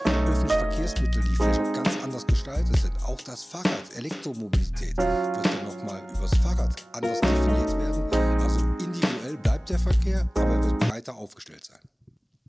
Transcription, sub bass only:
0, 0, Header, 1, 2, 480
1, 0, Start_track
1, 0, Tempo, 895522
1, 509, Time_signature, 4, 2, 24, 8
1, 5843, End_track
2, 0, Start_track
2, 0, Title_t, "Sub bass"
2, 0, Program_c, 0, 38
2, 32, Note_on_c, 0, 35, 106
2, 234, Note_off_c, 0, 35, 0
2, 272, Note_on_c, 0, 29, 96
2, 475, Note_off_c, 0, 29, 0
2, 513, Note_on_c, 0, 34, 107
2, 832, Note_off_c, 0, 34, 0
2, 1369, Note_on_c, 0, 34, 101
2, 1472, Note_on_c, 0, 29, 88
2, 1480, Note_off_c, 0, 34, 0
2, 1674, Note_off_c, 0, 29, 0
2, 2434, Note_on_c, 0, 27, 111
2, 2752, Note_off_c, 0, 27, 0
2, 3291, Note_on_c, 0, 30, 93
2, 3376, Note_off_c, 0, 30, 0
2, 3392, Note_on_c, 0, 34, 101
2, 3595, Note_off_c, 0, 34, 0
2, 3873, Note_on_c, 0, 35, 105
2, 4075, Note_off_c, 0, 35, 0
2, 4114, Note_on_c, 0, 29, 96
2, 4316, Note_off_c, 0, 29, 0
2, 4354, Note_on_c, 0, 34, 99
2, 4672, Note_off_c, 0, 34, 0
2, 5209, Note_on_c, 0, 34, 89
2, 5499, Note_off_c, 0, 34, 0
2, 5552, Note_on_c, 0, 34, 83
2, 5755, Note_off_c, 0, 34, 0
2, 5794, Note_on_c, 0, 46, 99
2, 5843, Note_off_c, 0, 46, 0
2, 5843, End_track
0, 0, End_of_file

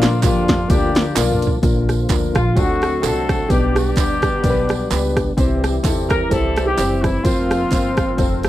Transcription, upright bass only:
0, 0, Header, 1, 2, 480
1, 0, Start_track
1, 0, Key_signature, -2, "major"
1, 0, Tempo, 467654
1, 1675, Time_signature, 4, 2, 24, 8
1, 8713, End_track
2, 0, Start_track
2, 0, Title_t, "Upright bass"
2, 0, Program_c, 0, 32
2, 0, Note_on_c, 0, 34, 91
2, 237, Note_on_c, 0, 41, 92
2, 253, Note_off_c, 0, 34, 0
2, 645, Note_off_c, 0, 41, 0
2, 716, Note_on_c, 0, 38, 91
2, 1123, Note_off_c, 0, 38, 0
2, 1195, Note_on_c, 0, 35, 80
2, 1603, Note_off_c, 0, 35, 0
2, 1672, Note_on_c, 0, 34, 85
2, 2081, Note_off_c, 0, 34, 0
2, 2151, Note_on_c, 0, 38, 82
2, 2380, Note_off_c, 0, 38, 0
2, 2419, Note_on_c, 0, 34, 84
2, 2602, Note_off_c, 0, 34, 0
2, 2635, Note_on_c, 0, 38, 104
2, 3112, Note_on_c, 0, 36, 74
2, 3127, Note_off_c, 0, 38, 0
2, 3521, Note_off_c, 0, 36, 0
2, 3593, Note_on_c, 0, 35, 90
2, 4002, Note_off_c, 0, 35, 0
2, 4072, Note_on_c, 0, 38, 79
2, 4482, Note_off_c, 0, 38, 0
2, 4556, Note_on_c, 0, 35, 91
2, 4964, Note_off_c, 0, 35, 0
2, 5037, Note_on_c, 0, 37, 88
2, 5445, Note_off_c, 0, 37, 0
2, 5517, Note_on_c, 0, 36, 89
2, 5925, Note_off_c, 0, 36, 0
2, 5996, Note_on_c, 0, 40, 77
2, 6405, Note_off_c, 0, 40, 0
2, 6480, Note_on_c, 0, 36, 93
2, 6887, Note_off_c, 0, 36, 0
2, 6961, Note_on_c, 0, 30, 80
2, 7368, Note_off_c, 0, 30, 0
2, 7439, Note_on_c, 0, 29, 90
2, 7847, Note_off_c, 0, 29, 0
2, 7918, Note_on_c, 0, 31, 76
2, 8327, Note_off_c, 0, 31, 0
2, 8401, Note_on_c, 0, 29, 83
2, 8713, Note_off_c, 0, 29, 0
2, 8713, End_track
0, 0, End_of_file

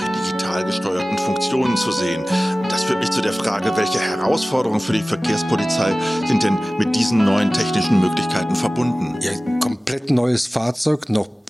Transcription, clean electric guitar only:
0, 0, Header, 1, 2, 480
1, 0, Start_track
1, 0, Tempo, 650759
1, 1694, Time_signature, 4, 2, 24, 8
1, 7179, End_track
2, 0, Start_track
2, 0, Title_t, "Clean electric guitar"
2, 0, Program_c, 0, 27
2, 14, Note_on_c, 0, 69, 92
2, 732, Note_off_c, 0, 69, 0
2, 735, Note_on_c, 0, 68, 87
2, 1185, Note_off_c, 0, 68, 0
2, 1222, Note_on_c, 0, 71, 89
2, 1708, Note_off_c, 0, 71, 0
2, 1711, Note_on_c, 0, 69, 88
2, 1926, Note_off_c, 0, 69, 0
2, 1947, Note_on_c, 0, 69, 84
2, 2670, Note_off_c, 0, 69, 0
2, 2672, Note_on_c, 0, 66, 62
2, 3354, Note_off_c, 0, 66, 0
2, 3881, Note_on_c, 0, 68, 86
2, 4092, Note_off_c, 0, 68, 0
2, 4120, Note_on_c, 0, 64, 90
2, 4331, Note_off_c, 0, 64, 0
2, 4359, Note_on_c, 0, 69, 96
2, 4589, Note_off_c, 0, 69, 0
2, 4592, Note_on_c, 0, 68, 92
2, 5273, Note_off_c, 0, 68, 0
2, 5311, Note_on_c, 0, 64, 82
2, 5526, Note_off_c, 0, 64, 0
2, 5547, Note_on_c, 0, 66, 92
2, 5783, Note_off_c, 0, 66, 0
2, 5786, Note_on_c, 0, 68, 79
2, 6709, Note_off_c, 0, 68, 0
2, 7179, End_track
0, 0, End_of_file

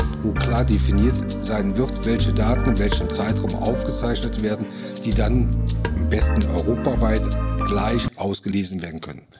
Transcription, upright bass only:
0, 0, Header, 1, 2, 480
1, 0, Start_track
1, 0, Key_signature, -2, "minor"
1, 0, Tempo, 731707
1, 956, Time_signature, 4, 2, 24, 8
1, 5301, End_track
2, 0, Start_track
2, 0, Title_t, "Upright bass"
2, 0, Program_c, 0, 32
2, 0, Note_on_c, 0, 38, 98
2, 212, Note_off_c, 0, 38, 0
2, 236, Note_on_c, 0, 36, 94
2, 696, Note_off_c, 0, 36, 0
2, 716, Note_on_c, 0, 31, 79
2, 1417, Note_off_c, 0, 31, 0
2, 1435, Note_on_c, 0, 31, 91
2, 1896, Note_off_c, 0, 31, 0
2, 1918, Note_on_c, 0, 38, 81
2, 2151, Note_off_c, 0, 38, 0
2, 2155, Note_on_c, 0, 31, 90
2, 2856, Note_off_c, 0, 31, 0
2, 3355, Note_on_c, 0, 33, 86
2, 3816, Note_off_c, 0, 33, 0
2, 3836, Note_on_c, 0, 39, 98
2, 4052, Note_off_c, 0, 39, 0
2, 4074, Note_on_c, 0, 38, 96
2, 4536, Note_off_c, 0, 38, 0
2, 4555, Note_on_c, 0, 33, 79
2, 5256, Note_off_c, 0, 33, 0
2, 5276, Note_on_c, 0, 33, 89
2, 5301, Note_off_c, 0, 33, 0
2, 5301, End_track
0, 0, End_of_file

